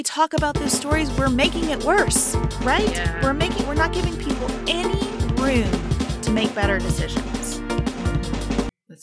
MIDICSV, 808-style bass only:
0, 0, Header, 1, 2, 480
1, 0, Start_track
1, 0, Key_signature, -2, "minor"
1, 0, Tempo, 357143
1, 504, Time_signature, 4, 2, 24, 8
1, 11682, End_track
2, 0, Start_track
2, 0, Title_t, "808-style bass"
2, 0, Program_c, 0, 38
2, 1227, Note_on_c, 0, 31, 96
2, 2183, Note_on_c, 0, 26, 98
2, 2203, Note_off_c, 0, 31, 0
2, 3125, Note_off_c, 0, 26, 0
2, 3147, Note_on_c, 0, 31, 98
2, 4087, Note_off_c, 0, 31, 0
2, 4106, Note_on_c, 0, 31, 101
2, 5047, Note_off_c, 0, 31, 0
2, 5061, Note_on_c, 0, 31, 97
2, 6026, Note_on_c, 0, 26, 99
2, 6046, Note_off_c, 0, 31, 0
2, 6967, Note_off_c, 0, 26, 0
2, 6982, Note_on_c, 0, 31, 94
2, 7459, Note_off_c, 0, 31, 0
2, 7467, Note_on_c, 0, 31, 92
2, 7579, Note_off_c, 0, 31, 0
2, 7593, Note_on_c, 0, 31, 85
2, 7927, Note_off_c, 0, 31, 0
2, 7943, Note_on_c, 0, 38, 81
2, 8058, Note_off_c, 0, 38, 0
2, 8904, Note_on_c, 0, 31, 96
2, 9865, Note_on_c, 0, 26, 97
2, 9886, Note_off_c, 0, 31, 0
2, 10807, Note_off_c, 0, 26, 0
2, 10822, Note_on_c, 0, 31, 100
2, 11682, Note_off_c, 0, 31, 0
2, 11682, End_track
0, 0, End_of_file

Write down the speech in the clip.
talk about those stories, we're making it worse, right? Yeah. We're making we're not giving people any room to make better decisions. Mm-hmm. That's